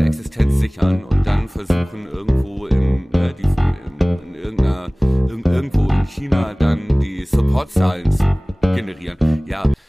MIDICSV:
0, 0, Header, 1, 3, 480
1, 0, Start_track
1, 0, Tempo, 578035
1, 1045, Time_signature, 4, 2, 24, 8
1, 8086, End_track
2, 0, Start_track
2, 0, Title_t, "Fingered electric bass"
2, 0, Program_c, 0, 33
2, 328, Note_on_c, 0, 37, 86
2, 518, Note_off_c, 0, 37, 0
2, 681, Note_on_c, 0, 42, 97
2, 778, Note_off_c, 0, 42, 0
2, 923, Note_on_c, 0, 30, 87
2, 1019, Note_off_c, 0, 30, 0
2, 1052, Note_on_c, 0, 29, 89
2, 1145, Note_off_c, 0, 29, 0
2, 1411, Note_on_c, 0, 41, 98
2, 1504, Note_off_c, 0, 41, 0
2, 1896, Note_on_c, 0, 36, 90
2, 1987, Note_off_c, 0, 36, 0
2, 2250, Note_on_c, 0, 36, 86
2, 2439, Note_off_c, 0, 36, 0
2, 2609, Note_on_c, 0, 41, 94
2, 2703, Note_off_c, 0, 41, 0
2, 2853, Note_on_c, 0, 30, 85
2, 2945, Note_off_c, 0, 30, 0
2, 2968, Note_on_c, 0, 29, 92
2, 3062, Note_off_c, 0, 29, 0
2, 3328, Note_on_c, 0, 41, 114
2, 3422, Note_off_c, 0, 41, 0
2, 3807, Note_on_c, 0, 36, 92
2, 3901, Note_off_c, 0, 36, 0
2, 4168, Note_on_c, 0, 36, 81
2, 4357, Note_off_c, 0, 36, 0
2, 4529, Note_on_c, 0, 41, 89
2, 4623, Note_off_c, 0, 41, 0
2, 4766, Note_on_c, 0, 31, 94
2, 4861, Note_off_c, 0, 31, 0
2, 4891, Note_on_c, 0, 30, 96
2, 4984, Note_off_c, 0, 30, 0
2, 5248, Note_on_c, 0, 42, 102
2, 5342, Note_off_c, 0, 42, 0
2, 5485, Note_on_c, 0, 39, 89
2, 5580, Note_off_c, 0, 39, 0
2, 5727, Note_on_c, 0, 37, 87
2, 5821, Note_off_c, 0, 37, 0
2, 6088, Note_on_c, 0, 37, 90
2, 6277, Note_off_c, 0, 37, 0
2, 6445, Note_on_c, 0, 42, 84
2, 6540, Note_off_c, 0, 42, 0
2, 6686, Note_on_c, 0, 31, 81
2, 6780, Note_off_c, 0, 31, 0
2, 6807, Note_on_c, 0, 30, 96
2, 6901, Note_off_c, 0, 30, 0
2, 7169, Note_on_c, 0, 42, 100
2, 7262, Note_off_c, 0, 42, 0
2, 7649, Note_on_c, 0, 39, 79
2, 7742, Note_off_c, 0, 39, 0
2, 8009, Note_on_c, 0, 37, 82
2, 8086, Note_off_c, 0, 37, 0
2, 8086, End_track
3, 0, Start_track
3, 0, Title_t, "Muted fingered electric bass strokes"
3, 212, Note_on_c, 9, 29, 44
3, 295, Note_off_c, 9, 29, 0
3, 1292, Note_on_c, 9, 29, 47
3, 1375, Note_off_c, 9, 29, 0
3, 1776, Note_on_c, 9, 29, 48
3, 1859, Note_off_c, 9, 29, 0
3, 2133, Note_on_c, 9, 29, 42
3, 2217, Note_off_c, 9, 29, 0
3, 3211, Note_on_c, 9, 29, 43
3, 3294, Note_off_c, 9, 29, 0
3, 3692, Note_on_c, 9, 29, 49
3, 3775, Note_off_c, 9, 29, 0
3, 4050, Note_on_c, 9, 29, 48
3, 4133, Note_off_c, 9, 29, 0
3, 5127, Note_on_c, 9, 29, 46
3, 5210, Note_off_c, 9, 29, 0
3, 5369, Note_on_c, 9, 29, 48
3, 5452, Note_off_c, 9, 29, 0
3, 5966, Note_on_c, 9, 29, 43
3, 6049, Note_off_c, 9, 29, 0
3, 7049, Note_on_c, 9, 29, 46
3, 7132, Note_off_c, 9, 29, 0
3, 7535, Note_on_c, 9, 29, 44
3, 7618, Note_off_c, 9, 29, 0
3, 7890, Note_on_c, 9, 29, 50
3, 7973, Note_off_c, 9, 29, 0
3, 8086, End_track
0, 0, End_of_file